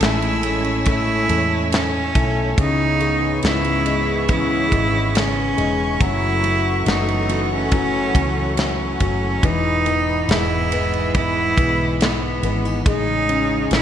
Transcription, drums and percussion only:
0.01 snare, ride
0.22 ride
0.43 ride
0.64 ride
0.85 kick, ride
1.29 ride
1.72 snare, ride
2.15 kick, ride
2.58 kick, ride
3.00 ride
3.43 snare, ride
3.65 ride
3.86 ride
4.28 kick, ride
4.72 kick, ride
5.15 snare, ride
5.58 ride
6.01 kick, ride
6.44 ride
6.86 snare, ride
7.08 ride
7.29 ride
7.71 kick, ride
8.15 kick, ride
8.57 snare, ride
9.00 kick, ride
9.43 kick, ride
9.86 ride
10.29 snare, ride
10.72 ride
10.93 ride
11.14 kick, ride
11.57 kick, ride
12.01 snare, ride
12.43 ride
12.86 kick, ride
13.29 ride
13.71 snare, ride

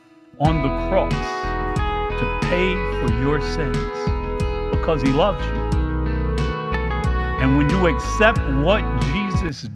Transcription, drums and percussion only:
0.45 kick, closed hi-hat
1.11 snare, closed hi-hat
1.76 kick, closed hi-hat
2.42 snare, closed hi-hat
3.08 kick, closed hi-hat
3.74 snare, closed hi-hat
4.07 kick
4.40 kick, closed hi-hat
4.73 kick
5.06 snare, closed hi-hat
5.72 kick, closed hi-hat
6.38 snare, closed hi-hat
7.04 kick, closed hi-hat
7.69 snare, closed hi-hat
8.36 kick, closed hi-hat
9.01 snare, closed hi-hat
9.34 kick

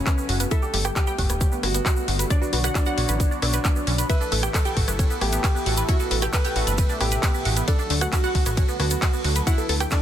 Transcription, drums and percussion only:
0.06 kick, clap, closed hi-hat, shaker
0.18 shaker
0.29 open hi-hat
0.40 closed hi-hat, shaker
0.51 kick, closed hi-hat, shaker
0.62 shaker
0.74 open hi-hat
0.85 cross-stick, closed hi-hat, shaker
0.96 kick, clap, closed hi-hat, shaker
1.07 shaker
1.18 kick, open hi-hat
1.30 cross-stick, closed hi-hat, shaker
1.41 kick, closed hi-hat, shaker
1.52 shaker
1.63 cross-stick, open hi-hat
1.74 closed hi-hat, shaker
1.86 kick, clap, closed hi-hat, shaker
1.96 shaker
2.08 open hi-hat
2.19 closed hi-hat, shaker
2.30 kick, closed hi-hat, shaker
2.43 shaker
2.53 open hi-hat
2.64 cross-stick, closed hi-hat, shaker
2.75 kick, clap, closed hi-hat, shaker
2.86 shaker
2.98 open hi-hat
3.09 closed hi-hat, shaker
3.20 kick, closed hi-hat, shaker
3.31 shaker
3.42 cross-stick, open hi-hat
3.53 closed hi-hat, shaker
3.65 kick, clap, closed hi-hat, shaker
3.76 shaker
3.87 open hi-hat
3.98 closed hi-hat, shaker
4.10 kick, closed hi-hat, ride, shaker
4.22 shaker
4.32 open hi-hat
4.43 cross-stick, closed hi-hat, shaker
4.54 kick, clap, closed hi-hat, ride, shaker
4.65 shaker
4.77 kick, open hi-hat
4.88 cross-stick, closed hi-hat, shaker
4.99 kick, closed hi-hat, ride, shaker
5.11 shaker
5.21 cross-stick, open hi-hat
5.33 closed hi-hat, shaker
5.44 kick, clap, closed hi-hat, ride, shaker
5.57 shaker
5.66 open hi-hat
5.77 closed hi-hat, shaker
5.88 kick, closed hi-hat, ride, shaker
6.00 shaker
6.11 open hi-hat
6.22 cross-stick, closed hi-hat, shaker
6.33 kick, clap, closed hi-hat, ride, shaker
6.45 shaker
6.56 open hi-hat
6.67 closed hi-hat, shaker
6.78 kick, closed hi-hat, ride, shaker
6.89 shaker
7.01 cross-stick, open hi-hat
7.12 closed hi-hat, shaker
7.23 kick, clap, closed hi-hat, ride, shaker
7.34 shaker
7.45 open hi-hat
7.57 closed hi-hat, shaker
7.68 kick, closed hi-hat, ride, shaker
7.79 shaker
7.90 open hi-hat
8.01 cross-stick, closed hi-hat, shaker
8.13 kick, clap, closed hi-hat, ride, shaker
8.24 shaker
8.35 kick, open hi-hat
8.46 cross-stick, closed hi-hat, shaker
8.57 kick, closed hi-hat, ride, shaker
8.69 shaker
8.80 cross-stick, open hi-hat
8.91 closed hi-hat, shaker
9.02 kick, clap, closed hi-hat, ride, shaker
9.13 shaker
9.24 open hi-hat
9.36 closed hi-hat, shaker
9.47 kick, closed hi-hat, ride, shaker
9.58 shaker
9.69 open hi-hat
9.80 cross-stick, closed hi-hat, shaker
9.91 kick, clap, closed hi-hat, ride, shaker

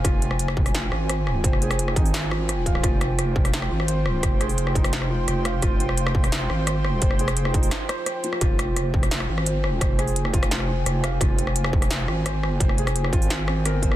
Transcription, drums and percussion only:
0.05 kick, cross-stick, closed hi-hat
0.22 closed hi-hat
0.31 cross-stick
0.39 closed hi-hat
0.48 cross-stick
0.57 kick
0.66 cross-stick, open hi-hat
0.75 snare, closed hi-hat
0.92 cross-stick
1.09 cross-stick, closed hi-hat
1.27 cross-stick
1.44 kick, closed hi-hat
1.53 cross-stick
1.62 closed hi-hat
1.71 cross-stick, open hi-hat
1.79 closed hi-hat
1.88 cross-stick
1.96 kick, closed hi-hat
2.06 open hi-hat
2.14 cross-stick, snare, closed hi-hat
2.31 cross-stick
2.49 cross-stick, closed hi-hat
2.66 kick, closed hi-hat
2.75 cross-stick
2.83 kick, cross-stick, closed hi-hat
3.01 cross-stick, closed hi-hat
3.19 cross-stick, closed hi-hat
3.36 kick
3.45 cross-stick, open hi-hat
3.54 snare, closed hi-hat
3.62 cross-stick
3.80 cross-stick
3.88 closed hi-hat
4.06 cross-stick
4.23 kick, cross-stick, closed hi-hat
4.41 cross-stick, closed hi-hat
4.49 open hi-hat
4.58 closed hi-hat
4.67 cross-stick
4.75 kick, closed hi-hat
4.84 cross-stick, open hi-hat
4.93 snare, closed hi-hat
5.02 cross-stick
5.28 cross-stick, closed hi-hat
5.45 cross-stick, closed hi-hat
5.62 kick, cross-stick, closed hi-hat
5.80 closed hi-hat
5.89 cross-stick
5.98 closed hi-hat
6.07 cross-stick
6.15 kick
6.24 cross-stick, open hi-hat
6.32 snare, closed hi-hat
6.50 cross-stick
6.67 cross-stick, closed hi-hat
6.85 cross-stick
7.02 kick, closed hi-hat
7.11 cross-stick
7.19 closed hi-hat
7.28 cross-stick, open hi-hat
7.37 closed hi-hat
7.45 cross-stick
7.54 kick, closed hi-hat
7.63 open hi-hat
7.71 cross-stick, snare, closed hi-hat
7.89 cross-stick, closed hi-hat
8.06 cross-stick, closed hi-hat
8.24 closed hi-hat
8.33 cross-stick
8.41 kick, cross-stick, closed hi-hat
8.59 cross-stick, closed hi-hat
8.76 cross-stick, closed hi-hat
8.94 kick
9.03 cross-stick, open hi-hat
9.11 snare, closed hi-hat
9.20 cross-stick
9.38 cross-stick
9.46 closed hi-hat
9.64 cross-stick
9.81 kick, cross-stick, closed hi-hat
9.99 cross-stick, closed hi-hat
10.08 open hi-hat
10.16 closed hi-hat
10.25 cross-stick
10.34 kick, closed hi-hat
10.43 cross-stick, open hi-hat
10.51 snare, closed hi-hat
10.60 cross-stick
10.86 cross-stick, closed hi-hat
11.04 cross-stick, closed hi-hat
11.21 kick, cross-stick, closed hi-hat
11.39 closed hi-hat
11.47 cross-stick
11.56 closed hi-hat
11.64 cross-stick
11.73 kick
11.82 cross-stick, open hi-hat
11.91 snare, closed hi-hat
12.08 cross-stick
12.26 cross-stick, closed hi-hat
12.43 cross-stick
12.60 kick, closed hi-hat
12.69 cross-stick
12.78 closed hi-hat
12.87 cross-stick, open hi-hat
12.96 closed hi-hat
13.04 cross-stick
13.13 kick, closed hi-hat
13.22 open hi-hat
13.30 cross-stick, snare, closed hi-hat
13.48 cross-stick
13.66 cross-stick, closed hi-hat
13.83 kick, closed hi-hat
13.92 cross-stick

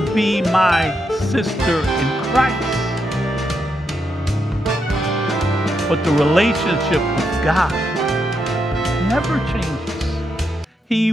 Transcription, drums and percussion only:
0.06 kick, ride
0.45 kick, snare, hi-hat pedal, ride
0.69 ride
0.82 kick, ride
1.21 hi-hat pedal, mid tom
1.34 mid tom
1.46 snare
1.59 kick, crash
1.84 kick, crash
1.97 hi-hat pedal
2.22 snare
2.35 kick, ride
2.48 snare
2.60 snare
2.72 kick, hi-hat pedal, ride
2.97 ride
3.11 kick, ride
3.37 snare
3.50 kick, hi-hat pedal, ride
3.89 kick, ride
4.27 kick, hi-hat pedal, ride
4.52 kick
4.66 kick, snare, ride
4.90 kick, crash
5.03 hi-hat pedal
5.28 snare
5.41 kick, ride
5.66 snare
5.79 kick, hi-hat pedal, ride
6.04 snare, ride
6.18 kick, ride
6.55 kick, hi-hat pedal, ride
6.80 ride
6.93 kick, ride
7.18 snare, ride
7.32 hi-hat pedal
7.56 snare, ride
7.70 kick, ride
7.95 snare
8.08 kick, hi-hat pedal, ride
8.32 ride
8.46 kick, snare, ride
8.72 kick
8.85 kick, hi-hat pedal, ride
9.10 ride
9.24 kick, ride
9.49 kick
9.62 kick, hi-hat pedal, ride
9.87 snare, ride
10.01 kick, ride
10.39 kick, hi-hat pedal, ride

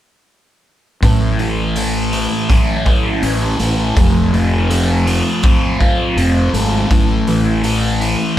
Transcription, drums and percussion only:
1.03 kick, open hi-hat
1.39 open hi-hat
1.76 open hi-hat
2.12 open hi-hat
2.50 kick, open hi-hat
2.86 kick, open hi-hat
3.23 open hi-hat
3.59 open hi-hat
3.97 kick, open hi-hat
4.34 open hi-hat
4.71 open hi-hat
5.07 open hi-hat
5.43 kick, open hi-hat
5.81 kick, open hi-hat
6.18 open hi-hat
6.54 open hi-hat
6.91 kick, open hi-hat
7.27 open hi-hat
7.64 open hi-hat
8.01 open hi-hat

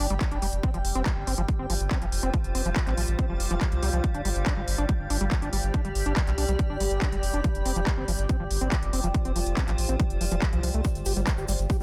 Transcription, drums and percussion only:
0.10 closed hi-hat
0.21 kick, clap, closed hi-hat
0.32 closed hi-hat
0.42 open hi-hat
0.53 closed hi-hat
0.63 kick, closed hi-hat
0.74 closed hi-hat
0.85 open hi-hat
0.95 closed hi-hat
1.06 kick, clap, closed hi-hat
1.27 open hi-hat
1.38 closed hi-hat
1.48 kick, closed hi-hat
1.70 open hi-hat
1.80 closed hi-hat
1.91 kick, clap, closed hi-hat
2.02 closed hi-hat
2.12 open hi-hat
2.23 closed hi-hat
2.34 kick, closed hi-hat
2.44 closed hi-hat
2.55 open hi-hat
2.66 closed hi-hat
2.76 kick, clap, closed hi-hat
2.87 clap, closed hi-hat
2.97 open hi-hat
3.08 closed hi-hat
3.19 kick, closed hi-hat
3.40 open hi-hat
3.51 closed hi-hat
3.61 kick, clap, closed hi-hat
3.72 closed hi-hat
3.83 open hi-hat
3.93 closed hi-hat
4.04 kick, closed hi-hat
4.14 closed hi-hat
4.25 open hi-hat
4.36 closed hi-hat
4.46 kick, clap, closed hi-hat
4.68 open hi-hat
4.78 closed hi-hat
4.89 kick, closed hi-hat
5.10 open hi-hat
5.32 kick, clap, closed hi-hat
5.42 closed hi-hat
5.53 open hi-hat
5.63 closed hi-hat
5.74 kick, closed hi-hat
5.85 closed hi-hat
5.95 open hi-hat
6.06 closed hi-hat
6.17 kick, clap, closed hi-hat
6.27 clap, closed hi-hat
6.38 open hi-hat
6.49 closed hi-hat
6.59 kick, closed hi-hat
6.80 open hi-hat
6.91 closed hi-hat
7.02 kick, clap, closed hi-hat
7.12 closed hi-hat
7.23 open hi-hat
7.34 closed hi-hat
7.44 kick, closed hi-hat
7.55 closed hi-hat
7.66 open hi-hat
7.76 closed hi-hat
7.87 kick, clap, closed hi-hat
8.08 open hi-hat
8.19 closed hi-hat
8.29 kick, closed hi-hat
8.51 open hi-hat
8.61 closed hi-hat
8.72 kick, clap, closed hi-hat
8.83 closed hi-hat
8.93 open hi-hat
9.04 closed hi-hat
9.14 kick, closed hi-hat
9.25 closed hi-hat
9.36 open hi-hat
9.46 closed hi-hat
9.57 kick, clap, closed hi-hat
9.68 clap, closed hi-hat
9.78 open hi-hat
9.89 closed hi-hat
10.00 kick, closed hi-hat
10.10 closed hi-hat
10.21 open hi-hat
10.31 closed hi-hat
10.42 kick, clap, closed hi-hat
10.53 closed hi-hat
10.63 open hi-hat
10.74 closed hi-hat
10.85 kick, closed hi-hat, shaker
10.95 closed hi-hat, shaker
11.06 open hi-hat, shaker
11.17 closed hi-hat, shaker
11.27 kick, clap, closed hi-hat, shaker
11.38 shaker
11.48 open hi-hat, shaker
11.59 closed hi-hat, shaker
11.70 kick, closed hi-hat, shaker

